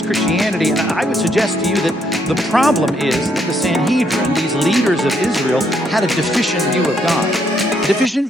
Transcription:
Already playing: fingered electric bass F#2, analog polysynth F#3 A3 C#4 E4 G#4, string machine A3 E4 G#5, riser
0.03 closed hi-hat
0.15 fingered electric bass F#1, analog polysynth F#3 A3 C#4 E4 F#4, clap, open hi-hat
0.28 fingered electric bass F#1, closed hi-hat, tambourine, low conga
0.40 fingered electric bass F#2, clean electric guitar A3 E4 G#4, kick, clap, closed hi-hat, tambourine
0.53 closed hi-hat
0.64 fingered electric bass F#1, open hi-hat, tambourine
0.77 fingered electric bass F#1, clap, closed hi-hat
0.90 fingered electric bass F#2, kick, closed hi-hat
1.02 clean electric guitar A3 E4 G#4, closed hi-hat
1.14 fingered electric bass F#1, open hi-hat, tambourine
1.27 fingered electric bass F#1, closed hi-hat, tambourine, high conga
1.39 fingered electric bass F#2, analog polysynth F#3 A3 C#4 E4 G#4, clean electric guitar A3 E4 G#4, kick, clap, closed hi-hat, tambourine
1.52 closed hi-hat, tambourine
1.64 fingered electric bass F#1, open hi-hat, tambourine, high conga
1.77 fingered electric bass F#1, analog polysynth F#3 A3 C#4 E4 G#4, clean electric guitar A3 E4 G#4, clap, closed hi-hat
1.89 fingered electric bass F#2, kick, closed hi-hat
2.01 closed hi-hat
2.13 fingered electric bass F#1, analog polysynth F#3 A3 C#4 E4 F#4, kick, clap, open hi-hat
2.26 fingered electric bass F#1, closed hi-hat, tambourine, low conga
2.38 fingered electric bass F#2, clean electric guitar A3 E4 G#4, kick, clap, closed hi-hat
2.51 closed hi-hat
2.63 fingered electric bass F#1, open hi-hat, tambourine
2.76 fingered electric bass F#1, closed hi-hat, tambourine
2.88 fingered electric bass F#2, kick, closed hi-hat, tambourine
3.01 clean electric guitar A3 E4 G#4, closed hi-hat, tambourine
3.13 fingered electric bass B2, clean electric guitar C#4 D#4 A4, string machine D#4 C#5, clap, open hi-hat, tambourine, low conga
3.25 fingered electric bass B2, closed hi-hat, tambourine, high conga
3.37 fingered electric bass B1, analog polysynth F#3 B3 C#4 D#4 A4, kick, clap, closed hi-hat
3.50 closed hi-hat, tambourine
3.62 fingered electric bass B2, open hi-hat, tambourine, high conga
3.75 fingered electric bass B2, analog polysynth F#3 B3 C#4 D#4 A4, clean electric guitar C#4 D#4 A4, closed hi-hat, tambourine
3.87 fingered electric bass B1, kick, closed hi-hat, tambourine
4.00 closed hi-hat
4.11 fingered electric bass B2, analog polysynth F#3 B3 C#4 D#4 G#5, clap, open hi-hat
4.24 fingered electric bass B2, closed hi-hat, tambourine, low conga
4.37 fingered electric bass B1, clean electric guitar C#4 D#4 A4, kick, clap, closed hi-hat, tambourine
4.49 closed hi-hat
4.61 fingered electric bass B2, open hi-hat, tambourine
4.74 fingered electric bass B2, clap, closed hi-hat
4.86 kick, closed hi-hat, tambourine
4.99 clean electric guitar C#4 D#4 A4, closed hi-hat, tambourine
5.11 fingered electric bass E1, clean electric guitar D#4 F#4 G#4, string machine F#4 D#5 G#5, clap, open hi-hat, tambourine
5.24 fingered electric bass E1, closed hi-hat, tambourine, high conga
5.36 fingered electric bass E2, analog polysynth E3 F#3 B3 D#4 G#4, kick, clap, closed hi-hat, tambourine
5.49 closed hi-hat, tambourine
5.60 fingered electric bass E1, open hi-hat, tambourine, high conga
5.73 fingered electric bass E1, analog polysynth E3 F#3 B3 D#4 G#4, clean electric guitar D#4 F#4 G#4, clap, closed hi-hat
5.85 fingered electric bass E2, kick, closed hi-hat, tambourine
5.98 closed hi-hat
6.09 fingered electric bass E1, analog polysynth E3 F#3 B3 D#4 F#4, kick, clap, open hi-hat
6.22 fingered electric bass E1, closed hi-hat, tambourine, low conga
6.35 fingered electric bass E2, clean electric guitar D#4 F#4 G#4, kick, clap, closed hi-hat, tambourine
6.48 closed hi-hat
6.59 fingered electric bass E1, open hi-hat, tambourine
6.72 fingered electric bass E1, closed hi-hat, tambourine
6.85 fingered electric bass E2, kick, closed hi-hat, tambourine
6.97 clean electric guitar D#4 F#4 G#4, closed hi-hat, tambourine
7.09 fingered electric bass E1, clap, open hi-hat, tambourine, low conga
7.22 fingered electric bass E1, closed hi-hat, tambourine, high conga
7.34 fingered electric bass F#2, analog polysynth F#3 A3 C#4 E4 G#4, string machine A3 E4, clean electric guitar A3 E4 G#4, kick, clap, closed hi-hat
7.47 closed hi-hat, tambourine
7.59 clap, open hi-hat, tambourine, high conga
7.72 fingered electric bass F#1, analog polysynth F#3 A3 C#4 E4 G#4, clean electric guitar A3 E4 G#4, closed hi-hat, tambourine
7.84 fingered electric bass F#2, kick, clap, closed hi-hat, tambourine
7.97 closed hi-hat

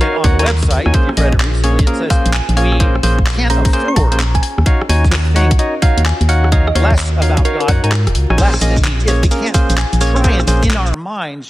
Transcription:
Already playing: string machine C#4 F4 F#4 A#4
0.01 tine electric piano D#4 F#4 C#5 F5, synth pluck A#4, closed hi-hat
0.16 synth pluck A#4
0.24 fm bass D#2, tine electric piano D#4 F#4 C#5 F#5, kick, open hi-hat
0.39 tine electric piano D#4 F#4 C#5 G#5, synth pluck A#4, closed hi-hat
0.47 synth pluck A#4, clap
0.63 kick, cross-stick, closed hi-hat
0.71 open hi-hat
0.86 fm bass D#2, tine electric piano D#4 F#4 C#5 G#5, cross-stick
0.94 tine electric piano A#3 C#4 G#4 C5, string machine G#4 C5, kick, closed hi-hat
1.09 cross-stick
1.17 fm bass A#1, tine electric piano A#3 C#4 G#4 D#5, open hi-hat
1.32 kick
1.40 clap
1.64 tine electric piano A#3 C#4 G#4 C#5, open hi-hat
1.79 kick, closed hi-hat
1.87 tine electric piano A#3 C#4 G#4 A#4, closed hi-hat
2.10 tine electric piano A#3 C#4 G#4 C5, synth pluck F5, kick, cross-stick, open hi-hat
2.26 fm bass A#1, closed hi-hat
2.34 synth pluck G#5, clap
2.49 fm bass A#1, closed hi-hat
2.57 tine electric piano A#3 C#4 G#4 C#5, synth pluck F5, open hi-hat
2.72 cross-stick
2.80 tine electric piano A#3 C#4 G#4 C5, kick, closed hi-hat
2.95 cross-stick
3.03 fm bass A#1, tine electric piano A#3 C#4 G#4 C5, open hi-hat
3.19 kick
3.26 clap
3.50 tine electric piano A#3 C#4 G#4 C5, synth pluck A#5, open hi-hat
3.65 synth pluck A#5, kick, closed hi-hat
3.73 tine electric piano A#3 C#4 G#4 C5, closed hi-hat
3.88 synth pluck C#6
3.96 fm bass A#1, synth pluck A#5, kick, open hi-hat
4.12 tine electric piano A#3 C#4 G#4 C5, closed hi-hat
4.20 clap
4.35 synth pluck G#5, kick, cross-stick, closed hi-hat
4.43 string machine F4 F#4 A#4, synth pluck G#5, open hi-hat
4.58 fm bass D#2, cross-stick
4.66 tine electric piano D#4 F#4 C#5 F5, kick, closed hi-hat
4.81 cross-stick
4.89 fm bass D#2, tine electric piano D#4 F#4 C#5 G#5, open hi-hat
5.04 kick
5.13 clap
5.36 tine electric piano D#4 F#4 C#5 F#5, open hi-hat
5.51 kick, closed hi-hat
5.59 tine electric piano D#4 F#4 C#5 D#5, closed hi-hat
5.82 tine electric piano D#4 F#4 C#5 F5, synth pluck F5, kick, cross-stick, open hi-hat
5.97 fm bass D#2, closed hi-hat
6.05 synth pluck G#5, clap
6.21 fm bass D#2, closed hi-hat
6.29 tine electric piano D#4 F#4 C#5 F#5, synth pluck F5, open hi-hat
6.44 cross-stick
6.52 tine electric piano D#4 F#4 C#5 F5, synth pluck D#5, kick, closed hi-hat
6.67 synth pluck D#5, cross-stick
6.75 fm bass D#2, tine electric piano D#4 F#4 C#5 F5, synth pluck C#5, open hi-hat
6.91 kick
6.99 clap
7.22 tine electric piano D#4 F#4 C#5 F5, open hi-hat
7.37 kick, closed hi-hat
7.45 tine electric piano D#4 F#4 C#5 F5, synth pluck A#4, closed hi-hat
7.60 synth pluck A#4, closed hi-hat
7.68 fm bass F#2, tine electric piano D#4 F#4 C#5 F#5, kick, open hi-hat
7.84 fm bass G#2, tine electric piano D#4 F#4 C#5 G#5, synth pluck A#4, closed hi-hat
7.92 synth pluck A#4, cross-stick, clap
8.07 fm bass D#1, cross-stick, closed hi-hat
8.15 fm bass C#2, open hi-hat
8.30 fm bass A#1, tine electric piano D#4 F#4 C#5 G#5, cross-stick
8.38 tine electric piano A#3 C#4 G#4 C5, string machine C#4 G#4 C5, kick, closed hi-hat, crash, shaker
8.54 cross-stick, shaker
8.61 fm bass A#1, tine electric piano A#3 C#4 G#4 D#5, open hi-hat, shaker
8.77 kick, shaker
8.85 clap, shaker
9.00 shaker
9.08 tine electric piano A#3 C#4 G#4 C#5, open hi-hat, shaker
9.23 kick, closed hi-hat, shaker
9.31 tine electric piano A#3 C#4 G#4 A#4, closed hi-hat, shaker
9.46 shaker
9.54 tine electric piano A#3 C#4 G#4 C5, synth pluck F5, kick, cross-stick, open hi-hat, shaker
9.70 fm bass A#1, closed hi-hat, shaker
9.78 synth pluck G#5, clap, shaker
9.93 fm bass A#1, closed hi-hat, shaker
10.01 tine electric piano A#3 C#4 G#4 C#5, synth pluck F5, open hi-hat, shaker
10.16 cross-stick, shaker
10.24 tine electric piano A#3 C#4 G#4 C5, kick, closed hi-hat, shaker
10.40 cross-stick, shaker
10.47 fm bass A#1, tine electric piano A#3 C#4 G#4 C5, open hi-hat, shaker
10.63 kick, shaker
10.71 clap, shaker
10.86 shaker

